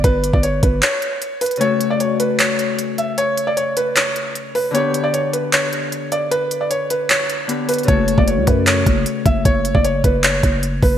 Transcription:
<<
  \new Staff \with { instrumentName = "Felt piano" } { \time 4/4 \key fis \phrygian \tempo 4 = 153 b'8. d''16 cis''8 b'8 cis''4. b'8 | cis''8. d''16 cis''8 b'8 cis''4. e''8 | cis''8. d''16 cis''8 b'8 cis''4. b'8 | cis''8. d''16 cis''8 b'8 cis''4. d''8 |
b'8. d''16 cis''8 b'8 cis''4. b'8 | cis''8. d''16 cis''8 b'8 cis''4. e''8 | cis''8. d''16 cis''8 b'8 cis''4. b'8 | }
  \new Staff \with { instrumentName = "Harp" } { \time 4/4 \key fis \phrygian r1 | <cis a fis' a'>1~ | <cis a fis' a'>1 | <d b g' b'>1~ |
<d b g' b'>2. <d b g' b'>4 | <cis a fis' a'>1~ | <cis a fis' a'>1 | }
  \new Staff \with { instrumentName = "808-style bass" } { \clef bass \time 4/4 \key fis \phrygian g,,8. g,,8. g,,8 r2 | r1 | r1 | r1 |
r1 | fis,,8. fis,,8 cis,16 fis,4 fis,,8 r8 fis,,8 | fis,,8. fis,,8. fis,,4 fis,,4 fis,,8 | }
  \new DrumStaff \with { instrumentName = "Drums" } \drummode { \time 4/4 <hh bd>8 hh16 bd16 hh8 <hh bd>8 <hc hh>8 hh8 hh8 <hh hho>32 hh32 hh32 hh32 | hh8 hh8 hh8 hh8 <hc hh>8 hh8 hh8 hh8 | hh8 hh8 hh8 hh8 <hc hh>8 hh8 hh8 hho8 | hh8 hh8 hh8 hh8 <hc hh>8 hh8 hh8 hh8 |
hh8 hh8 hh8 hh8 <hc hh>8 hh8 hh8 <hh hho>32 hh32 hh32 hh32 | <hh bd>8 hh16 bd16 hh8 <hh bd>8 <hc hh>8 <hh bd>8 hh8 <hh bd>8 | <hh bd>8 hh16 bd16 hh8 <hh bd>8 <hc hh>8 <hh bd>8 hh8 <hho bd>8 | }
>>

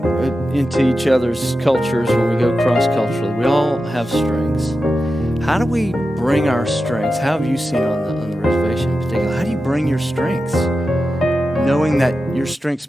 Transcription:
<<
  \new Staff \with { instrumentName = "Grand piano" } { \time 3/4 \key f \minor \tempo 4 = 86 << { c''4 c''4. bes'8 | c''8 des''16 ees''16 f''4 des''4 | c''4 des''4. bes'8 | c''8 des''16 ees''16 f''4 ees''4 |
c''4 c''4. bes'8 | c''8 des''8 ees''8 des''8 c''4 | } \\ { <f' aes'>4 <f' aes'>4. r8 | <f' aes'>4 <aes' des''>4 <f' aes'>4 | <ees' aes'>4 <g' bes'>4. r8 | <ees' g'>4 c''4 <g' c''>4 |
<f' aes'>4 <f' aes'>4. r8 | aes'4. r8 aes'4 | } >> }
  \new Staff \with { instrumentName = "Grand piano" } { \clef bass \time 3/4 \key f \minor f,8 c8 aes8 c'8 c8 aes8 | bes,8 f8 des'8 f8 des'8 f8 | ees,8 c8 ees,8 bes,8 ees8 g8 | aes,8 ees8 c'8 ees8 c'8 ees8 |
f,8 c8 aes8 c'8 c8 aes8 | f,8 c8 f8 aes8 c8 f8 | }
>>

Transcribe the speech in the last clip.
uh, into each other's cultures. When we go cross culturally, we all have strengths. How do we bring our strengths? How have you seen on the on the reservation in particular? How do you bring your strengths, knowing that your strengths